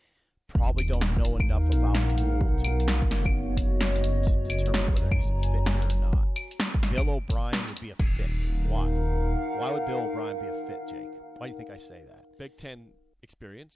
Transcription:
0.55 D#1 D#4, kick
0.70 F5
0.77 A#4, closed hi-hat, claves
0.93 closed hi-hat
1.01 snare
1.17 kick
1.25 closed hi-hat
1.40 F#5, kick, claves
1.48 D#2
1.72 A#1, closed hi-hat
1.95 snare
2.10 closed hi-hat
2.18 closed hi-hat
2.41 B1 B3, kick
2.56 F#4
2.64 closed hi-hat, claves
2.80 closed hi-hat
2.88 C#5, snare
3.02 kick
3.11 F#1, snare, closed hi-hat
3.25 D#5, kick, claves
3.57 F#1, kick, closed hi-hat
3.81 snare
3.96 closed hi-hat
4.04 F#1, closed hi-hat
4.27 kick
4.48 A#5, closed hi-hat, claves
4.66 closed hi-hat
4.74 snare
4.79 G#5
4.88 kick
4.97 F#2, closed hi-hat
5.11 kick, claves
5.20 F#1
5.43 closed hi-hat
5.66 snare
5.82 closed hi-hat
5.90 closed hi-hat
6.13 kick
6.36 closed hi-hat, claves
6.51 closed hi-hat
6.60 snare
6.74 kick
6.83 snare, closed hi-hat
6.98 kick, claves
7.30 kick, closed hi-hat
7.53 snare
7.68 closed hi-hat
7.77 closed hi-hat
8.00 D#1 D#4, kick, crash
8.09 A#4
8.16 F5
8.22 F#5

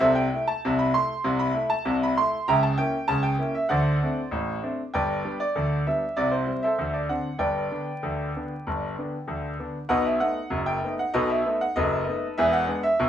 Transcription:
0.00 C2 C3 A4 C5 E5
0.15 G5
0.33 A3 E4
0.48 A5
0.65 C2 C3
0.79 B5
0.94 A3 E4 C6
1.24 C2 C3
1.39 B5
1.54 A3 E4
1.70 A5
1.85 C2 C3
2.03 B5
2.18 A3 E4 C6
2.48 C#2 C#3 E5 G5 A#5
2.63 A5
2.78 A#3 C#4 E4 G5
3.08 C#2 C#3 A5
3.23 G5
3.39 A#3 C#4 E4
3.55 E5
3.69 D2 D3 C5 D5 F#5
4.02 A3 C4 D4
4.31 A1 A2
4.62 A3 C4 D4
4.94 G1 G2 B4 D5 G5
5.25 G3 B3 D4
5.40 D5
5.56 D2 D3
5.87 G3 B3 D4 E5
6.17 C2 C3 D5
6.31 C5
6.47 G3 C4 E4
6.62 A4 C5 E5
6.78 D2 D3
6.94 D5
7.09 D3 C4 D4 F#5
7.39 G1 G2 B4 D5 G5
7.71 D3 B3 D4
8.03 D2 D3
8.36 D3 B3 D4
8.67 G1 G2
8.98 D3 B3 D4
9.28 D2 D3
9.59 D3 B3 D4
9.89 B1 B2 B4 D#5 F#5
10.06 E5
10.20 A3 B3 D#4 F#5
10.50 F#1 F#2
10.66 G5
10.84 A3 B3 D#4
10.99 F#5
11.14 B1 B2 A4 B4 D#5
11.30 E5
11.46 A3 B3 D#4
11.61 F#5
11.76 F#1 F#2 A4 B4 D#5
12.08 A3 B3 D#4
12.38 E1 E2 G#4 B4 E5
12.53 F#5
12.68 G#3 B3 D4
12.83 E5
13.00 B1 B2

